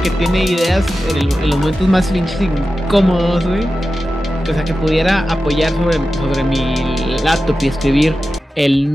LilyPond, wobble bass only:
\new Staff \with { instrumentName = "Wobble bass" } { \clef bass \time 4/4 \key e \minor \tempo 4 = 143 e,,8 e,,8 r8 e,8 e,,8 e,8 g,,4 | e,,1~ | e,,1 | e,,1~ |
e,,1 | }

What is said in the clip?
que tiene ideas en, los momentos más pinches incómodos, güey. O sea, que pudiera apoyar sobre, sobre mi laptop y escribir el